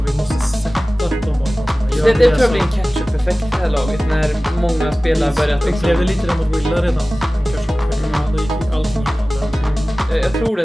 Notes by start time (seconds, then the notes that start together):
Already playing: G#2 G#3
0.07 G#1 G#4, closed hi-hat, mid tom, open hi-hat
0.19 G#1 G#3, open hi-hat
0.30 B3 D#4 G#4, kick, closed hi-hat
0.42 G#1 G#3, clap, closed hi-hat
0.53 G#1 A3, closed hi-hat, open hi-hat
0.65 G#1 A3, snare, closed hi-hat
0.76 F#3, kick, snare, clap, closed hi-hat, mid tom
0.88 G#1 G#3, closed hi-hat
0.99 G#1 G#4, closed hi-hat, open hi-hat
1.11 G#1 B3 D#4 G#4, closed hi-hat
1.22 G#3, kick, closed hi-hat
1.34 G#1 B3, closed hi-hat
1.45 G#1 G#3, snare, closed hi-hat, mid tom, open hi-hat
1.57 G#1 A3, closed hi-hat
1.68 E4, kick, snare, clap, closed hi-hat
1.80 G#1 G#3, closed hi-hat
1.92 G#1 G#4, closed hi-hat, open hi-hat
2.03 G#1 G#3, snare, closed hi-hat
2.15 B3 D#4 G#4, kick, closed hi-hat, mid tom
2.27 G#1 G#3, clap, closed hi-hat
2.38 G#1 A3, closed hi-hat, open hi-hat
2.50 G#1 A3, snare, closed hi-hat
2.61 F#3, kick, snare, clap, closed hi-hat
2.73 G#1 G#3, closed hi-hat
2.84 G#1 G#4, closed hi-hat, mid tom, open hi-hat
2.96 G#1 B3 D#4 G#4, closed hi-hat
3.07 G#3, kick, closed hi-hat
3.18 G#1 B3, snare, closed hi-hat
3.30 G#1 G#3, open hi-hat
3.42 G#1 A3, closed hi-hat
3.53 E4, kick, snare, clap, closed hi-hat, mid tom
3.65 G#1 G#3, closed hi-hat
3.77 G#1 G#4, closed hi-hat, open hi-hat
3.88 G#1 G#3, open hi-hat
3.99 B3 D#4 G#4, kick, closed hi-hat
4.11 G#1 G#3, clap, closed hi-hat
4.23 G#1 G#3, closed hi-hat, mid tom, open hi-hat
4.34 G#1 G#3, snare, closed hi-hat
4.46 G#4, kick, snare, clap, closed hi-hat
4.57 G#1 A3, closed hi-hat
4.69 G#1 B3, closed hi-hat, open hi-hat
4.80 G#1 B3 D#4 G#4, closed hi-hat
4.92 G#3, kick, closed hi-hat
5.03 G#1 B3, closed hi-hat
5.15 G#1 G#3, snare, closed hi-hat, open hi-hat
5.26 G#1 A3, closed hi-hat
5.38 E4, kick, snare, clap, closed hi-hat, mid tom
5.50 G#1 G#3, closed hi-hat
5.61 G#1 G#4, closed hi-hat, open hi-hat
5.72 G#1 G#3, snare, closed hi-hat
5.84 B3 D#4 G#4, kick, closed hi-hat
5.96 G#1 G#3, clap, closed hi-hat
6.07 G#1 A3, closed hi-hat, mid tom, open hi-hat
6.19 G#1 A3, snare, closed hi-hat
6.29 F#3, kick, snare, clap, closed hi-hat
6.42 G#1 G#3, closed hi-hat
6.53 G#1 G#4, closed hi-hat, open hi-hat
6.65 G#1 B3 D#4 G#4, closed hi-hat
6.76 G#3, kick, closed hi-hat, mid tom
6.88 G#1 B3, snare, closed hi-hat
6.99 G#1 G#3, open hi-hat
7.11 G#1 A3, closed hi-hat
7.22 E4, kick, snare, clap, closed hi-hat
7.34 G#1 G#3, closed hi-hat
7.45 G#1 G#4, closed hi-hat, mid tom, open hi-hat
7.57 G#1 G#3, open hi-hat
7.69 B3 D#4 G#4, kick, closed hi-hat
7.80 G#1 G#3, clap, closed hi-hat
7.92 G#1 A3, closed hi-hat, open hi-hat
8.03 G#1 A3, snare, closed hi-hat
8.15 F#3, kick, snare, clap, closed hi-hat, mid tom
8.27 G#1 G#3, closed hi-hat
8.38 G#1 G#4, closed hi-hat, open hi-hat
8.50 G#1 B3 D#4 G#4, closed hi-hat
8.61 G#3, kick, closed hi-hat
8.72 G#1 B3, closed hi-hat
8.84 G#1 G#3, snare, closed hi-hat, mid tom, open hi-hat
8.96 G#1 A3, closed hi-hat
9.07 E4, kick, snare, clap, closed hi-hat
9.19 G#1 G#3, closed hi-hat
9.30 G#1 G#4, closed hi-hat, open hi-hat
9.42 G#1 G#3, snare, closed hi-hat
9.53 B3 D#4 G#4, kick, closed hi-hat, mid tom
9.65 G#1 G#3, clap, closed hi-hat
9.76 G#1 A3, closed hi-hat, open hi-hat
9.88 G#1 A3, snare, closed hi-hat
10.00 F#3, kick, snare, clap, closed hi-hat
10.11 G#1 G#3, closed hi-hat
10.22 G#1 G#4, closed hi-hat, mid tom, open hi-hat
10.34 G#1 B3 D#4 G#4, closed hi-hat
10.45 closed hi-hat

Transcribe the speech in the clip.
Och vi måste sätta de målchanserna. Gör Det, vi det tror jag så- blir en catch-up-effekt för det här laget, när många spelare börjat Vi liksom... upplevde lite det mot Willa redan, en catch-up-effekt. Mm. Ja, Då gick allting in i andra halvlek. Mm. Jag tror det.